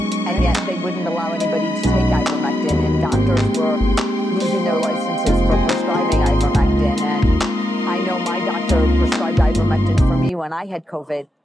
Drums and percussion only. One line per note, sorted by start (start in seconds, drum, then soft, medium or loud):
0.12 closed hi-hat medium
0.55 clap loud
0.55 closed hi-hat medium
1.40 closed hi-hat medium
1.83 closed hi-hat medium
2.26 clap loud
2.26 closed hi-hat medium
2.69 closed hi-hat medium
3.12 closed hi-hat medium
3.38 clap medium
3.54 closed hi-hat medium
3.97 clap loud
3.97 closed hi-hat medium
4.40 open hi-hat soft
4.83 closed hi-hat medium
5.26 closed hi-hat medium
5.69 clap loud
5.69 closed hi-hat medium
6.12 closed hi-hat medium
6.12 open hi-hat medium
6.26 closed hi-hat medium
6.41 closed hi-hat medium
6.55 kick loud
6.55 closed hi-hat medium
6.98 closed hi-hat medium
7.22 kick medium
7.41 clap loud
7.41 closed hi-hat medium
8.26 closed hi-hat medium
8.69 closed hi-hat medium
9.12 clap loud
9.12 closed hi-hat medium
9.37 kick medium
9.55 closed hi-hat medium
9.98 kick loud
9.98 closed hi-hat medium